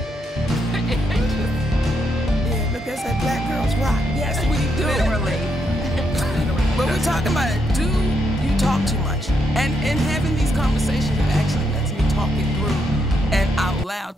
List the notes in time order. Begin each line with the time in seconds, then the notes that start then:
Already playing: D4 F4 A4 D5
0.24 ride
0.35 D1 D2 A2
0.48 A#1 A#2 F3 A#3, snare, ride
0.92 G1 G2 D3 G3, kick, ride
1.15 D1 D2 A2 C5, kick, ride
1.37 D1 D2 A2
1.60 ride
1.72 D#1 D#2 A#2 D#3, kick
1.83 snare, ride
2.28 D1 D2 A2 D5, kick, ride
2.40 D1 D2 A2
2.52 F5, ride
2.96 G5, ride
3.08 D1 D2 A2
3.19 A#1 A#2 F3 A#3 G5, snare, ride
3.64 G1 G2 D3 G3 F5, kick, ride
3.87 D1 D2 A2, kick, ride
4.09 D1 D2 A2
4.31 ride
4.43 D#1 D#2 A#2 D#3, kick
4.55 C5, snare, ride
4.99 D1 D2 A2, kick, ride
5.11 D1 D2 A2
5.22 F1 F2 C3 F3 D5, snare
5.66 D#1 D#2 A#2, high tom
5.79 F1 F2 C3 F3
5.91 mid tom
6.13 mid tom
6.34 D#1 D#2 A#2 D#3, floor tom
6.47 floor tom
6.58 D1 D2 A2 D3 A3 D4 F4, kick, crash
7.03 crash
7.13 D1 D2 A2, snare
7.26 D#1 D#2 A#2, snare, crash
7.48 D1 D2 A2
7.69 F1 F2 C3, kick, crash
7.82 D1 D2 A2
7.93 D1 D2 A2 D3, kick, crash
8.37 D1 D2 A2, crash
8.49 G1 G2 D3 G3, kick
8.61 snare, crash
8.83 D1 D2 A2
9.05 crash
9.28 D1 D2 A2 D3, kick, crash
9.73 crash
9.84 D1 D2 A2
9.96 D#1 D#2 A#2, snare, crash
10.18 D1 D2 A2
10.40 F1 F2 C3, kick, crash
10.52 D1 D2 A2
10.63 D1 D2 A2 D3, kick, crash
11.07 D1 D2 A2, crash
11.20 G1 G2 D3 G3, kick
11.32 snare, crash
11.54 D1 D2 A2
11.76 crash
11.99 D1 D2 A2 D3, kick, crash
12.44 crash
12.55 D1 D2 A2, snare
12.66 D#1 D#2 A#2, snare, crash
12.89 D1 D2 A2
13.11 F1 F2 C3, kick, crash
13.23 D1 D2 A2
13.33 D1 D2 A2 D3, kick, crash
13.78 D1 D2 A2, crash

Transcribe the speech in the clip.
back later. and just Yeah, look, that's that black girls rock. Yes, we do. literally, literally. But we're talking it. about it. Do you talk too much? And and having these conversations, it actually lets me talk it through and out loud